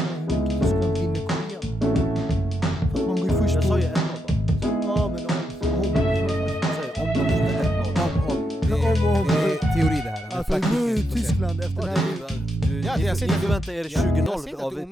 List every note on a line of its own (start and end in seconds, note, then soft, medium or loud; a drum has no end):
0.00 0.22 G#3 medium
0.00 0.23 B3 medium
0.00 0.23 D#4 medium
0.00 0.23 E4 medium
0.00 0.23 G#4 loud
0.27 0.56 C#2 medium
0.27 0.59 G#3 medium
0.27 0.60 B3 medium
0.27 0.60 D#4 medium
0.27 0.60 E4 medium
0.27 0.61 G#4 medium
0.27 closed hi-hat medium
0.50 closed hi-hat soft
0.61 1.16 F#1 loud
0.61 1.70 A3 medium
0.61 1.71 C#4 medium
0.61 1.71 E4 medium
0.61 1.71 F#4 medium
0.61 1.72 A4 loud
0.61 kick loud
0.61 closed hi-hat medium
0.82 closed hi-hat soft
0.95 closed hi-hat medium
1.15 closed hi-hat soft
1.29 snare loud
1.29 clap medium
1.29 closed hi-hat medium
1.50 closed hi-hat soft
1.62 2.16 A1 medium
1.62 closed hi-hat medium
1.81 1.92 A3 medium
1.81 1.93 C#4 medium
1.81 1.94 E4 medium
1.81 1.94 F#4 medium
1.81 1.95 A4 medium
1.81 closed hi-hat soft
1.94 2.88 A3 medium
1.94 2.89 C#4 medium
1.94 2.89 E4 medium
1.94 2.89 F#4 medium
1.94 2.90 A4 loud
1.94 kick loud
1.94 closed hi-hat medium
2.16 snare soft
2.16 closed hi-hat soft
2.29 2.72 F#1 loud
2.29 kick medium
2.29 closed hi-hat medium
2.51 closed hi-hat medium
2.63 snare loud
2.63 clap medium
2.63 closed hi-hat medium
2.82 kick medium
2.94 3.26 A3 medium
2.94 3.27 C#4 medium
2.94 3.27 E4 medium
2.94 3.27 F#4 medium
2.94 3.27 A4 medium
2.94 closed hi-hat medium
3.17 closed hi-hat soft
3.29 3.83 E1 loud
3.29 4.54 G#3 medium
3.29 4.54 B3 medium
3.29 4.54 D#4 medium
3.29 4.55 E4 medium
3.29 4.55 G#4 medium
3.29 kick loud
3.29 closed hi-hat medium
3.62 closed hi-hat medium
3.81 closed hi-hat soft
3.96 snare loud
3.96 clap medium
3.96 closed hi-hat medium
4.16 closed hi-hat soft
4.28 4.56 G#1 loud
4.28 kick medium
4.28 closed hi-hat medium
4.48 kick medium
4.48 closed hi-hat medium
4.62 5.56 G#3 medium
4.62 5.56 B3 medium
4.62 5.56 D#4 medium
4.62 5.57 E4 medium
4.62 5.57 G#4 loud
4.62 closed hi-hat medium
4.82 closed hi-hat soft
4.96 kick medium
4.96 closed hi-hat medium
5.18 closed hi-hat medium
5.29 snare loud
5.29 clap medium
5.29 closed hi-hat medium
5.50 closed hi-hat soft
5.61 5.90 C#2 medium
5.61 5.93 G#3 medium
5.61 5.93 B3 medium
5.61 5.93 D#4 medium
5.61 5.94 E4 medium
5.61 5.94 G#4 medium
5.61 snare soft
5.61 closed hi-hat medium
5.84 closed hi-hat medium
5.95 6.50 F#1 loud
5.95 7.04 A3 medium
5.95 7.04 C#4 medium
5.95 7.05 E4 medium
5.95 7.05 F#4 medium
5.95 7.05 A4 loud
5.95 6.26 E5 loud
5.95 kick loud
5.95 closed hi-hat medium
6.16 closed hi-hat soft
6.29 6.92 D#5 medium
6.29 closed hi-hat medium
6.48 closed hi-hat soft
6.63 snare loud
6.63 clap medium
6.63 closed hi-hat medium
6.83 closed hi-hat soft
6.95 7.50 A1 loud
6.95 7.59 E5 medium
6.95 closed hi-hat medium
7.15 7.26 A3 medium
7.15 7.27 C#4 medium
7.15 7.27 E4 medium
7.15 7.28 F#4 medium
7.15 7.29 A4 medium
7.15 closed hi-hat medium
7.28 8.22 A3 medium
7.28 8.22 C#4 medium
7.28 8.23 E4 medium
7.28 8.23 F#4 medium
7.28 8.23 A4 loud
7.28 kick loud
7.28 closed hi-hat medium
7.49 snare soft
7.49 closed hi-hat soft
7.61 8.06 F#1 loud
7.61 7.92 D#5 medium
7.61 kick medium
7.61 closed hi-hat medium
7.85 closed hi-hat medium
7.95 8.26 C#5 medium
7.95 snare loud
7.95 clap medium
7.95 closed hi-hat medium
8.15 kick medium
8.28 8.60 A3 medium
8.28 8.60 C#4 medium
8.28 8.60 E4 medium
8.28 8.61 F#4 medium
8.28 8.61 A4 medium
8.28 closed hi-hat medium
8.50 closed hi-hat medium
8.62 9.16 E1 loud
8.62 kick loud
8.62 closed hi-hat medium
8.82 8.94 B4 medium
8.82 closed hi-hat soft
8.95 9.26 B4 medium
8.95 closed hi-hat medium
9.15 closed hi-hat soft
9.29 9.60 D#5 medium
9.29 snare loud
9.29 clap medium
9.29 closed hi-hat medium
9.49 closed hi-hat soft
9.62 9.89 G#1 loud
9.62 10.13 F#5 medium
9.62 kick medium
9.62 closed hi-hat medium
9.82 kick medium
9.82 closed hi-hat medium
9.96 closed hi-hat medium
10.16 closed hi-hat soft
10.31 closed hi-hat medium
10.52 closed hi-hat medium
10.63 snare loud
10.63 clap loud
10.63 closed hi-hat medium
10.96 11.23 C#2 medium
10.96 closed hi-hat medium
11.17 closed hi-hat soft
11.29 11.83 F#1 loud
11.29 kick loud
11.29 closed hi-hat medium
11.49 closed hi-hat soft
11.62 closed hi-hat medium
11.82 closed hi-hat soft
11.96 snare loud
11.96 clap medium
11.96 closed hi-hat medium
12.16 closed hi-hat soft
12.28 12.83 A1 loud
12.28 closed hi-hat medium
12.48 closed hi-hat medium
12.63 kick loud
12.63 closed hi-hat medium
12.83 snare soft
12.83 closed hi-hat soft
12.96 13.39 F#1 loud
12.96 kick medium
12.96 closed hi-hat medium
13.18 closed hi-hat medium
13.29 snare loud
13.29 clap loud
13.29 closed hi-hat medium
13.49 kick medium
13.63 closed hi-hat medium
13.84 closed hi-hat soft
13.95 14.26 E1 loud
13.95 14.26 G#3 medium
13.95 14.26 B3 medium
13.95 14.26 D#4 medium
13.95 14.26 E4 medium
13.95 14.26 G#4 loud
13.95 kick loud
13.95 closed hi-hat medium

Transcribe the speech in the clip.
hur mycket Tyskland vinner Korea. För att man går ju Jag, först jag på... sa ju 1-0 bara, jag sa ju 1-0 Ja men om, om bro. Jag sa ju om de slår 1-0 Om, om. Det, är- Om, om. det är teori det här, men Alltså nu. Tyskland efter Ja, det vi- är, du, Ja, det- ni, jag förväntar er jag- jag 20-0 säger inte att av.